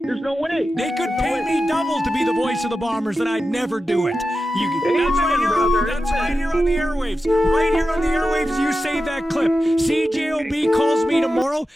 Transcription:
0.04 0.43 C#4 medium
0.52 0.71 E4 medium
0.76 1.15 B3 medium
0.76 1.27 F#5 medium
1.24 1.43 C#4 medium
1.24 1.73 G#5 medium
1.49 1.68 E4 medium
1.72 2.11 C#4 medium
1.72 1.98 B5 medium
1.96 2.44 A5 medium
2.20 2.40 E4 medium
2.44 2.83 B3 medium
2.44 2.67 G#5 medium
2.92 3.12 C#4 medium
3.16 3.36 E4 medium
3.40 3.79 C#4 medium
3.88 4.08 F4 medium
3.88 4.13 F5 medium
4.12 4.52 B3 medium
4.12 4.37 A5 medium
4.35 5.07 B5 loud
4.61 4.80 C#4 medium
4.85 5.04 F4 medium
5.06 5.47 C#4 medium
5.06 5.32 C#6 medium
5.31 5.57 D6 loud
5.56 5.76 F4 medium
5.56 5.81 C#6 loud
5.81 6.20 B3 medium
6.05 6.27 G#5 loud
6.29 6.48 C#4 medium
6.54 6.73 F4 medium
6.77 7.16 C#4 medium
7.25 7.64 E4 medium
7.25 7.76 A4 medium
7.73 7.93 E4 medium
7.73 8.00 E4 medium
7.97 8.17 E4 medium
7.97 8.46 F#4 medium
8.22 8.41 A4 medium
8.46 8.85 C#4 medium
8.46 8.97 F#4 medium
8.94 9.33 E4 medium
8.94 9.91 E4 medium
9.42 9.62 E4 medium
9.66 9.86 E4 medium
9.90 10.10 A4 medium
10.14 10.53 C#4 medium
10.63 11.02 E4 medium
10.63 11.08 A4 medium
11.11 11.31 E4 medium
11.11 11.39 E4 medium
11.35 11.42 E4 medium
11.35 11.42 F#4 medium

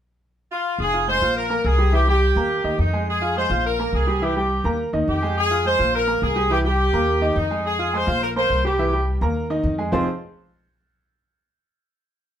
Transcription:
0.52 0.78 F4 medium
0.79 1.19 F1 loud
0.79 1.06 G#4 loud
0.93 1.05 F4 medium
0.93 1.05 F5 medium
0.93 1.05 F6 medium
1.08 1.19 G#3 medium
1.08 1.20 G#4 medium
1.08 1.34 C5 loud
1.08 1.20 G#5 medium
1.21 1.61 A#1 medium
1.21 1.45 F4 medium
1.21 1.45 F5 medium
1.21 1.45 F6 medium
1.36 1.63 A#4 medium
1.49 1.73 A#3 medium
1.49 1.73 A#4 medium
1.49 1.74 A#5 medium
1.64 2.30 C2 medium
1.64 1.93 G#4 medium
1.78 1.90 G3 medium
1.78 1.90 G4 medium
1.78 1.90 G5 medium
1.92 2.04 E3 medium
1.92 2.04 E4 medium
1.92 2.07 G4 loud
1.92 2.05 E5 medium
2.07 2.31 G3 medium
2.07 2.31 G4 medium
2.07 2.75 G4 medium
2.07 2.31 G5 medium
2.35 2.62 D#2 medium
2.35 2.59 A#3 medium
2.35 2.59 A#4 medium
2.35 2.60 A#5 medium
2.64 2.78 D#2 medium
2.64 2.87 D#3 medium
2.64 2.88 D#4 medium
2.64 2.88 D#5 medium
2.78 3.44 F2 medium
2.78 3.06 D#4 medium
2.93 3.16 G#3 medium
2.93 3.16 G#4 medium
2.93 3.17 G#5 medium
3.09 3.35 G#4 loud
3.21 3.33 F4 medium
3.21 3.33 F5 medium
3.21 3.33 F6 medium
3.36 3.48 G#3 medium
3.36 3.48 G#4 medium
3.36 3.63 C5 loud
3.36 3.48 G#5 medium
3.50 3.90 A#1 loud
3.50 3.74 F4 medium
3.50 3.74 F5 medium
3.50 3.74 F6 medium
3.66 3.92 A#4 loud
3.79 4.02 A#3 medium
3.79 4.02 A#4 medium
3.79 4.03 A#5 medium
3.93 4.59 C2 medium
3.93 4.20 G#4 medium
4.07 4.19 G3 medium
4.07 4.19 G4 medium
4.07 4.19 G5 medium
4.22 4.33 E3 medium
4.22 4.33 E4 medium
4.22 4.36 G4 loud
4.22 4.34 E5 medium
4.36 4.59 G3 medium
4.36 4.60 G4 medium
4.36 4.78 G4 medium
4.36 4.60 G5 medium
4.64 4.91 D#2 medium
4.64 4.88 A#3 medium
4.64 4.88 A#4 medium
4.64 4.88 A#5 medium
4.93 5.06 D#2 medium
4.93 5.17 D#3 medium
4.93 5.16 D#4 medium
4.93 5.17 D#5 medium
5.08 5.74 F2 medium
5.08 5.35 G4 medium
5.22 5.45 G#3 medium
5.22 5.45 G#4 medium
5.22 5.46 G#5 medium
5.38 5.64 G#4 loud
5.51 5.62 F4 medium
5.51 5.62 F5 medium
5.51 5.63 F6 medium
5.65 5.76 G#3 medium
5.65 5.77 G#4 medium
5.65 5.92 C5 loud
5.65 5.77 G#5 medium
5.79 6.19 A#1 medium
5.79 6.02 F4 medium
5.79 6.02 F5 medium
5.79 6.03 F6 medium
5.95 6.21 A#4 loud
6.07 6.31 A#3 medium
6.07 6.31 A#4 medium
6.07 6.31 A#5 medium
6.22 6.88 C2 loud
6.22 6.49 G#4 medium
6.36 6.48 G3 medium
6.36 6.48 G4 medium
6.36 6.48 G5 medium
6.50 6.62 E3 medium
6.50 6.62 E4 medium
6.50 6.58 G4 medium
6.50 6.62 E5 medium
6.64 6.88 G3 medium
6.64 6.88 G4 medium
6.64 7.33 G4 loud
6.64 6.88 G5 medium
6.93 7.33 D#2 medium
6.93 7.17 A#3 medium
6.93 7.17 A#4 medium
6.93 7.17 A#5 medium
7.21 7.45 D#3 medium
7.21 7.45 D#4 medium
7.21 7.45 D#5 medium
7.36 8.02 F2 medium
7.36 7.63 D#4 medium
7.50 7.74 G#3 medium
7.50 7.74 G#4 medium
7.50 7.74 G#5 medium
7.66 7.92 G#4 loud
7.79 7.91 F4 medium
7.79 7.91 F5 medium
7.79 7.91 F6 medium
7.93 8.05 G#3 medium
7.93 8.05 G#4 medium
7.93 8.22 C5 loud
7.93 8.05 G#5 medium
8.07 8.47 A#1 medium
8.07 8.31 F4 medium
8.07 8.31 F5 medium
8.07 8.31 F6 medium
8.23 8.29 A#4 medium
8.36 8.59 A#3 medium
8.36 8.60 A#4 medium
8.36 8.63 C5 loud
8.36 8.60 A#5 medium
8.50 9.16 C2 medium
8.64 8.76 G3 medium
8.64 8.76 G4 medium
8.64 9.05 G4 medium
8.64 8.76 G5 medium
8.78 8.90 E3 medium
8.78 8.90 E4 medium
8.78 8.91 E5 medium
8.93 9.16 G3 medium
8.93 9.16 G4 medium
8.93 9.17 G5 medium
9.21 9.61 D#2 medium
9.21 9.45 A#3 medium
9.21 9.45 A#4 medium
9.21 9.45 A#5 medium
9.50 9.73 D#3 medium
9.50 9.73 D#4 medium
9.50 9.73 D#5 medium
9.63 9.89 F2 medium
9.78 9.90 G#3 medium
9.78 9.90 G#4 medium
9.78 9.90 G#5 medium
9.92 10.06 F1 medium
9.92 10.05 F3 medium
9.92 10.05 C4 medium
9.92 10.06 D#4 medium
9.92 10.06 F4 medium
9.92 10.06 G#4 medium
9.92 10.06 C5 loud

